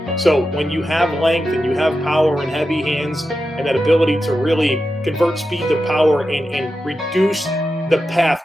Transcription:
0.00 0.52 F#3 medium
0.00 0.55 A#3 medium
0.00 0.15 D#4 medium
0.06 3.75 F#2 medium
0.06 1.02 C#5 loud
0.52 2.82 E3 medium
0.99 2.36 E4 medium
0.99 1.47 A#4 loud
1.45 3.29 A#3 medium
1.45 3.35 F#4 medium
1.91 3.85 C#3 medium
2.37 3.85 E4 medium
2.83 3.85 E3 medium
3.29 4.21 A#3 medium
3.29 3.76 A#4 medium
3.76 7.45 G#2 medium
3.76 4.71 B4 loud
4.22 6.52 B3 medium
4.69 5.63 C#5 loud
5.14 6.98 D#4 medium
5.60 7.54 F#3 medium
5.60 6.99 B4 loud
6.53 7.91 B3 medium
6.99 7.54 D#4 medium
6.99 7.47 C#5 medium
7.45 8.36 E3 medium
7.45 8.36 D#5 loud
7.91 8.36 C#4 medium

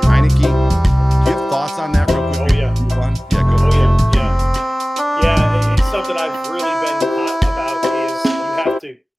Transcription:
0.02 0.66 C2 medium
0.02 0.23 A3 loud
0.02 closed hi-hat medium
0.30 closed hi-hat soft
0.43 2.05 G3 medium
0.43 0.65 E4 loud
0.43 0.65 G4 medium
0.43 0.65 C5 loud
0.43 closed hi-hat medium
0.70 0.84 E2 medium
0.70 closed hi-hat medium
0.85 1.22 C2 loud
0.85 kick loud
0.85 cross-stick loud
0.85 closed hi-hat medium
1.11 closed hi-hat medium
1.25 1.47 E4 medium
1.25 1.47 G4 medium
1.25 1.47 C5 loud
1.25 closed hi-hat medium
1.52 closed hi-hat medium
1.68 closed hi-hat medium
1.94 2.07 E2 medium
1.94 closed hi-hat soft
2.08 2.45 E2 medium
2.08 2.29 E4 loud
2.08 2.29 G4 medium
2.08 2.30 C5 loud
2.08 cross-stick medium
2.08 closed hi-hat medium
2.33 closed hi-hat medium
2.49 3.12 A1 medium
2.49 kick loud
2.49 cross-stick loud
2.49 closed hi-hat medium
2.76 closed hi-hat soft
2.90 3.12 E4 medium
2.90 3.12 G4 medium
2.90 3.12 C5 medium
2.90 closed hi-hat medium
3.15 closed hi-hat soft
3.31 3.95 F1 loud
3.31 4.17 A3 medium
3.31 closed hi-hat medium
3.58 closed hi-hat soft
3.71 3.94 F4 loud
3.71 3.94 A4 medium
3.71 3.94 C5 loud
3.71 closed hi-hat medium
3.99 4.12 A1 medium
3.99 closed hi-hat medium
4.13 4.51 F1 medium
4.13 4.99 C4 medium
4.13 kick loud
4.13 cross-stick loud
4.13 closed hi-hat medium
4.39 closed hi-hat medium
4.54 4.76 F4 medium
4.54 4.76 A4 medium
4.54 4.77 C5 medium
4.54 cross-stick medium
4.54 closed hi-hat medium
4.80 closed hi-hat medium
4.96 5.75 D4 loud
4.96 closed hi-hat medium
5.22 5.36 G1 medium
5.22 closed hi-hat soft
5.36 5.74 A1 loud
5.36 5.58 F4 medium
5.36 5.58 A4 medium
5.36 5.58 C5 medium
5.36 closed hi-hat medium
5.62 closed hi-hat medium
5.77 6.63 C4 medium
5.77 kick loud
5.77 cross-stick loud
5.77 closed hi-hat medium
6.04 closed hi-hat soft
6.18 6.40 F4 medium
6.18 6.40 A4 medium
6.18 6.41 C5 medium
6.18 closed hi-hat medium
6.44 closed hi-hat soft
6.59 7.01 E4 loud
6.59 closed hi-hat medium
6.87 closed hi-hat soft
7.00 7.22 E4 medium
7.00 8.62 E4 medium
7.00 7.23 G4 medium
7.00 7.23 C5 loud
7.00 closed hi-hat medium
7.27 closed hi-hat medium
7.42 kick loud
7.42 cross-stick loud
7.42 closed hi-hat loud
7.68 closed hi-hat medium
7.83 8.04 E4 medium
7.83 8.05 G4 medium
7.83 8.05 C5 loud
7.83 cross-stick medium
7.83 closed hi-hat medium
8.08 closed hi-hat soft
8.25 snare medium
8.65 8.80 E4 medium
8.65 8.80 G4 medium
8.65 8.80 C5 medium

